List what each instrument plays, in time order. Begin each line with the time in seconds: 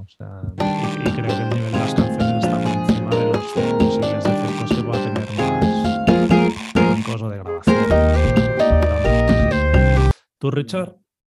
0.58 nylon-string guitar D#3 G3 D4 G4, cuban tres D4, high bongo, high conga, long guiro
0.83 cuban tres G4, high bongo, high conga
1.06 high bongo, high conga, short guiro, claves
1.27 nylon-string guitar G3 D4 G4, cuban tres C5, high conga, short guiro
1.50 muted nylon-string guitar stroke, high bongo, high conga, long guiro
1.73 nylon-string guitar C3 D#3 G#3 C4 F4, cuban tres G#4, high bongo, high conga, claves
1.96 nylon-string guitar D#3 G#3 C4 F4, high bongo, low bongo, high conga, short guiro
2.20 cuban tres F5, high bongo, high conga, short guiro
2.42 nylon-string guitar A#2 F3 G#3 D4 F4, high bongo, high conga, long guiro, claves
2.66 cuban tres G#4, high bongo, high conga
2.88 high bongo, high conga, short guiro
3.11 nylon-string guitar F3 G#3 D4 F4, cuban tres A#4, high conga, short guiro, claves
3.33 cuban tres G#4, muted nylon-string guitar stroke, high bongo, high conga, long guiro
3.55 nylon-string guitar A#2 D#3 G#3 C4 G#4, cuban tres A#4, high bongo, high conga
3.79 nylon-string guitar D#3 G#3 C4 G#4, high bongo, low bongo, high conga, short guiro, claves
4.02 cuban tres D4, high bongo, high conga, short guiro
4.24 nylon-string guitar D#3 G3 D4 G4, cuban tres D4, high bongo, high conga, long guiro
4.48 cuban tres G4, high bongo, high conga
4.71 high bongo, high conga, short guiro, claves
4.92 nylon-string guitar G3 D4 G4, cuban tres C5, high conga, short guiro
5.15 muted nylon-string guitar stroke, high bongo, high conga, long guiro
5.38 nylon-string guitar C3 D#3 G#3 C4 F4, cuban tres G#4, high bongo, high conga, claves
5.61 nylon-string guitar D#3 G#3 C4 F4, high bongo, low bongo, high conga, short guiro
5.84 cuban tres F5, high bongo, high conga, short guiro
6.07 nylon-string guitar F3 G#3 A#3, cuban tres F4 G#4 A#4, low bongo, high conga, long guiro, claves
6.29 nylon-string guitar F3 G#3 A#3, cuban tres F4 G#4 A#4, low bongo, high conga, long guiro, claves
6.75 nylon-string guitar F3 G#3 A#3, cuban tres F4 G#4 A#4, low bongo, high conga, long guiro, claves
7.48 clarinet G#4
7.67 nylon-string guitar G#3 A#3 C4, cuban tres G#4 A#4 C5, clarinet A#4, low bongo, high conga, long guiro, claves
7.90 upright bass D#2, nylon-string guitar D#3 A#3 D#4 G4, cuban tres D#4, high bongo, long guiro
8.14 cuban tres G4, clarinet C5, high bongo, high conga
8.25 upright bass A#1
8.36 high bongo, high conga, short guiro, claves
8.57 nylon-string guitar A#3 D#4 G4, cuban tres D#4, clarinet D5, high conga, short guiro
8.70 upright bass D#2
8.81 muted nylon-string guitar stroke, high bongo, high conga, long guiro
9.04 upright bass A#1, nylon-string guitar A#3 D#4 G4, cuban tres A#4, clarinet D#5, high bongo, high conga, claves
9.28 nylon-string guitar A#3 D#4 G4, cuban tres G4, high bongo, low bongo, high conga, short guiro
9.39 upright bass D2
9.51 cuban tres C5, clarinet C5, high bongo, short guiro
9.73 upright bass C2, nylon-string guitar C3 D#3 G3 D4 G4, high bongo, high conga, long guiro, claves
9.96 cuban tres G4, clarinet G4, high bongo, high conga